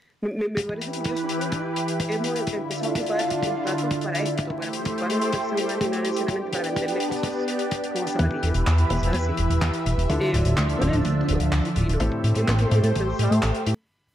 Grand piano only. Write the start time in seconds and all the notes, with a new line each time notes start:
8.19 E3 B3 E4 G4 B4
8.90 E3 B3 E4 G4 B4
10.09 D3 D4 E4 F4 A4
10.81 D3 D4 E4 F4 A4
12.00 A2 C4 E4 G4 A4
12.71 A2 C4 E4 G4 A4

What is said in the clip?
me, me parece curioso cómo hemos empezado a ocupar los datos para esto, para preocuparnos del ser humano y no necesariamente para venderle cosas, como zapatillas y cosas así. Eh, ¿Cuál es el futuro de Crino? ¿Qué es lo que tienen pensado?